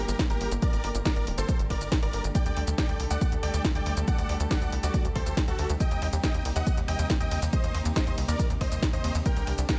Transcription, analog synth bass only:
0.08 0.15 G1 medium
0.30 0.37 G1 medium
0.41 0.48 G1 loud
0.51 0.58 G1 medium
0.73 0.80 G1 medium
0.84 0.91 G1 loud
0.95 1.02 G1 loud
1.16 1.23 G1 medium
1.27 1.34 D1 loud
1.38 1.45 G1 medium
1.59 1.66 G1 medium
1.70 1.77 G1 loud
1.81 1.88 G1 loud
2.03 2.10 G1 medium
2.13 2.20 G1 loud
2.24 2.31 G1 medium
2.46 2.53 D2 medium
2.57 2.64 D2 loud
2.67 2.74 D2 medium
2.89 2.96 D2 medium
3.00 3.07 C2 loud
3.11 3.17 D2 loud
3.32 3.39 D2 medium
3.43 3.50 D2 loud
3.54 3.61 D2 medium
3.75 3.82 D2 medium
3.86 3.93 D2 loud
3.97 4.04 D2 loud
4.18 4.25 D2 medium
4.29 4.36 D2 medium
4.40 4.47 D2 medium
4.62 4.69 D2 medium
4.72 4.79 C2 loud
4.83 4.90 D2 medium
5.05 5.12 D2 medium
5.16 5.22 D2 loud
5.26 5.33 D2 medium
5.48 5.55 D2 medium
5.59 5.66 D2 loud
5.70 5.76 D2 medium
5.91 5.98 D#2 medium
6.02 6.09 D#2 loud
6.13 6.20 D#2 medium
6.34 6.41 D#2 medium
6.45 6.52 C2 loud
6.56 6.63 D#2 loud
6.78 6.84 D#2 medium
6.88 6.95 D#2 loud
6.99 7.06 D#2 loud
7.21 7.28 D#2 medium
7.31 7.38 D#2 loud
7.42 7.49 D#2 medium
7.64 7.71 D#2 medium
7.74 7.81 D#2 loud
7.85 7.92 D#2 medium
8.07 8.14 D#2 medium
8.18 8.25 C2 loud
8.28 8.35 D#2 loud
8.50 8.57 D#2 medium
8.61 8.68 D#2 loud
8.72 8.79 D#2 medium
8.93 9.00 D#2 medium
9.04 9.11 D#2 loud
9.15 9.22 D#2 medium
9.36 9.43 C2 medium
9.47 9.54 C2 loud
9.58 9.65 C2 medium

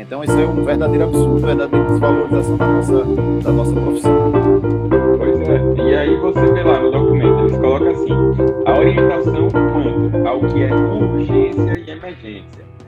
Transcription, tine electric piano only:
0.28 0.49 D4 loud
0.28 0.49 F4 medium
0.28 0.50 A#4 loud
0.56 0.78 D4 medium
0.56 0.78 F4 medium
0.56 0.78 A#4 medium
0.85 1.07 D4 medium
0.85 1.07 F4 medium
0.85 1.07 A4 medium
1.13 1.35 D4 medium
1.13 1.36 F4 medium
1.13 1.36 A4 medium
1.42 1.64 D4 medium
1.42 1.65 F4 medium
1.42 1.65 A#4 medium
1.73 1.94 D4 medium
1.73 1.94 F4 medium
1.73 1.95 A#4 loud
2.02 2.23 D4 loud
2.02 2.23 F4 medium
2.02 2.24 A#4 loud
2.31 2.52 D4 medium
2.31 2.53 F4 medium
2.31 2.53 A#4 medium
2.60 2.81 D4 loud
2.60 2.81 F4 medium
2.60 2.82 A#4 loud
2.88 3.10 D4 medium
2.88 3.10 F4 medium
2.88 3.10 G4 medium
3.17 3.39 D4 medium
3.17 3.39 F4 medium
3.17 3.39 A#4 medium
3.47 3.68 D4 medium
3.47 3.68 F4 medium
3.47 3.69 A#4 medium
3.75 3.97 D4 medium
3.75 3.97 F4 medium
3.75 3.97 A#4 medium
4.04 4.25 D4 loud
4.04 4.26 F4 medium
4.04 4.26 A4 loud
4.34 4.55 D4 loud
4.34 4.55 F4 medium
4.34 4.55 G4 loud
4.63 4.84 D4 medium
4.63 4.84 F4 medium
4.63 4.85 A#4 medium
4.91 5.13 E4 loud
4.91 5.13 G4 loud
4.91 5.13 C5 loud
5.20 5.42 E4 medium
5.20 5.42 G4 medium
5.20 5.42 C5 medium
5.48 5.70 E4 medium
5.48 5.70 G4 medium
5.48 5.71 C5 medium
5.77 5.99 E4 medium
5.77 6.00 G4 medium
5.77 6.00 C5 medium
6.06 6.28 E4 medium
6.06 6.28 G4 medium
6.06 6.28 A#4 medium
6.36 6.57 E4 loud
6.36 6.58 G4 medium
6.36 6.58 C5 loud
6.65 6.86 E4 loud
6.65 6.86 G4 medium
6.65 6.87 C5 loud
6.94 7.15 E4 medium
6.94 7.15 G4 medium
6.94 7.16 A4 medium
7.23 7.44 E4 loud
7.23 7.45 G4 medium
7.23 7.45 A4 loud
7.52 7.73 E4 medium
7.52 7.73 G4 medium
7.52 7.74 C5 medium
7.80 8.02 E4 medium
7.80 8.02 G4 medium
7.80 8.02 A#4 medium
8.10 8.31 E4 medium
8.10 8.31 G4 medium
8.10 8.32 A#4 medium
8.38 8.60 E4 medium
8.38 8.60 G4 medium
8.38 8.61 C5 medium
8.67 8.89 E4 loud
8.67 8.89 G4 medium
8.67 8.90 C5 loud
8.97 9.18 E4 loud
8.97 9.18 G4 medium
8.97 9.19 C5 loud
9.26 9.47 E4 medium
9.26 9.47 G4 medium
9.26 9.48 A#4 medium
9.54 9.76 D4 loud
9.54 9.76 F4 medium
9.54 9.76 A#4 loud
9.84 10.05 D4 medium
9.84 10.06 F4 medium
9.84 10.06 A#4 medium
10.13 10.34 D4 medium
10.13 10.34 F4 medium
10.13 10.35 C5 medium
10.42 10.63 D4 medium
10.42 10.63 F4 medium
10.42 10.64 A#4 medium
10.70 10.92 D4 medium
10.70 10.92 F4 medium
10.70 10.92 A#4 loud
11.00 11.21 D4 medium
11.00 11.21 F4 medium
11.00 11.22 A#4 medium
11.29 11.50 D4 medium
11.29 11.50 F4 medium
11.29 11.51 G4 medium
11.57 11.75 D4 medium
11.57 11.75 F4 medium
11.57 11.75 A#4 medium

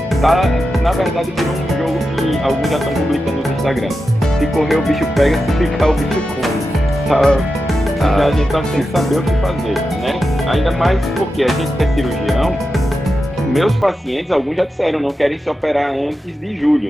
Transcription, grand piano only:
0.12 0.36 C#2 loud
0.43 0.80 B1 loud
0.92 1.03 A1 loud
1.38 1.62 D2 loud
1.69 2.60 C#2 loud
2.64 2.88 C#2 loud
2.96 3.33 E2 loud
3.45 3.69 C#2 medium
4.22 5.13 D2 loud
5.17 5.41 B1 loud
5.48 5.86 A1 loud
5.97 6.08 D2 medium
6.43 6.67 A1 medium
6.75 7.65 D2 loud
7.70 7.94 E2 loud
8.01 8.38 D2 loud
8.50 8.74 D2 medium
8.96 9.92 C#2 loud
10.22 10.46 C#2 loud
10.53 10.91 B1 loud
11.02 11.13 A1 loud
11.48 11.72 D2 medium
11.80 12.71 C#2 loud
12.75 13.23 C#2 medium
13.38 13.51 E2 medium
13.55 13.66 C#2 loud

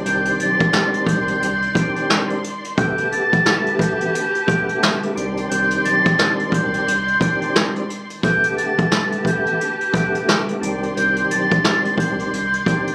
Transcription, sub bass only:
0.05 0.31 C2 loud
0.39 0.54 B1 medium
1.06 1.33 C2 medium
1.41 1.67 C2 loud
2.78 3.19 G1 loud
3.33 3.43 G1 medium
4.00 4.11 A1 medium
4.48 4.74 G1 loud
5.17 5.43 C2 loud
5.51 5.77 C2 loud
5.85 6.00 B1 medium
6.52 6.78 C2 loud
6.87 7.13 C2 loud
8.23 8.65 G1 loud
8.79 8.89 G1 loud
9.46 9.56 A1 medium
9.94 10.20 G1 loud
10.62 10.88 C2 loud
10.96 11.22 C2 loud
11.30 11.45 B1 medium
11.98 12.24 C2 loud
12.32 12.58 C2 loud

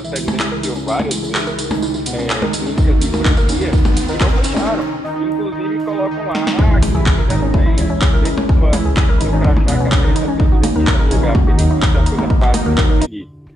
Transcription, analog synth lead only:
0.04 0.30 E4 medium
0.40 0.65 E4 medium
1.11 1.28 E4 medium
1.35 1.60 E4 loud
1.71 1.96 D#4 medium
2.06 2.32 B3 medium
2.42 2.68 D#4 loud
2.78 3.03 D#4 medium
3.14 3.39 D#4 medium
3.49 3.71 C#4 medium
3.73 3.99 D#4 loud
4.09 4.35 D#4 medium
4.44 4.66 C#4 medium
4.68 4.94 D#4 medium
5.04 5.14 D#4 medium
5.16 5.41 D#4 loud
5.52 5.62 D#4 medium
5.63 5.85 D#4 loud
5.87 6.09 D#4 loud
6.11 6.33 D#4 loud
6.35 6.57 D#4 loud
6.59 6.84 E4 medium
6.95 7.20 E4 loud
7.30 7.56 D#4 loud
7.66 7.92 E4 medium
8.02 8.27 E4 medium
8.73 8.90 E4 medium
8.97 9.22 E4 loud
9.33 9.58 D#4 medium
9.68 9.94 B3 loud
10.04 10.30 D#4 medium
10.40 10.65 D#4 medium
10.76 11.01 D#4 loud
11.11 11.37 C#4 loud
11.47 11.73 D#4 loud
11.82 12.08 D#4 loud
12.54 12.71 D#4 medium
12.78 13.03 D#4 loud

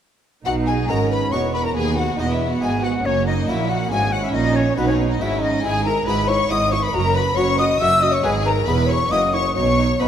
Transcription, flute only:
0.45 0.51 F#5 medium
0.67 0.88 G#5 medium
0.88 0.94 A#5 medium
1.10 1.33 B5 medium
1.32 1.56 C#6 medium
1.54 1.65 B5 medium
1.65 1.70 A#5 medium
1.76 1.82 G#5 medium
1.97 2.03 F#5 medium
2.19 2.30 D#5 medium
2.30 2.51 E5 medium
2.52 2.62 F#5 medium
2.63 2.85 G#5 medium
2.84 3.07 F#5 medium
3.06 3.26 C#5 medium
3.27 3.33 D#5 medium
3.49 3.72 E5 medium
3.71 3.91 F#5 medium
3.91 4.14 G#5 medium
4.12 4.25 F#5 medium
4.24 4.34 E5 medium
4.34 4.57 D#5 medium
4.56 4.76 C#5 medium
4.77 4.87 B4 medium
4.87 4.93 C#5 medium
5.10 5.22 D#5 medium
5.21 5.42 E5 loud
5.43 5.64 D#5 medium
5.64 5.85 G#5 loud
5.86 6.09 A#5 loud
6.07 6.30 B5 loud
6.29 6.50 C#6 medium
6.51 6.74 D#6 loud
6.72 6.85 C#6 medium
6.83 6.95 B5 medium
6.94 7.17 A#5 loud
7.16 7.39 B5 loud
7.37 7.58 C#6 loud
7.59 7.65 D#6 medium
7.81 8.04 E6 loud
8.03 8.15 D#6 loud
8.14 8.24 C#6 medium
8.25 8.31 G#5 loud
8.46 8.52 A#5 medium
8.68 8.74 B5 medium
8.90 9.13 C#6 medium
9.12 9.36 D#6 loud
9.34 9.55 C#6 medium
9.56 9.81 C#6 loud
10.01 10.08 B5 medium

